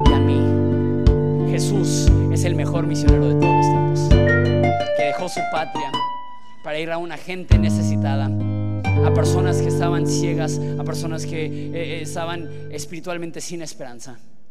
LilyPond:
<<
  \new Staff \with { instrumentName = "Resonator guitar played with a steel bar" } { \time 12/8 \key g \mixolydian \tempo 4. = 52 b''2. r2 a''4 | d''16 bes'16 d''16 f''16 d''16 f''16 g''16 f''16 g''16 bes''16 b''2 r4. | g''1. | }
  \new Staff \with { instrumentName = "Steel-string acoustic guitar" } { \time 12/8 \key g \mixolydian << { <d b d' f'>4 d'4 f'8 d'4. d'4 f'8 d'8 | <d b d' f'>4 r1 r8 c'8 | <d b d' f'>1. | } \\ { g,4. d4. g,4. d4. | g,4 r2. r8 aes,4. | g,1. | } >> }
  \new DrumStaff \with { instrumentName = "Drums" } \drummode { \time 12/8 bd4. bd4. bd4. bd4. | bd4. r4. r4. bd4. | r4. r4. r4. r4. | }
>>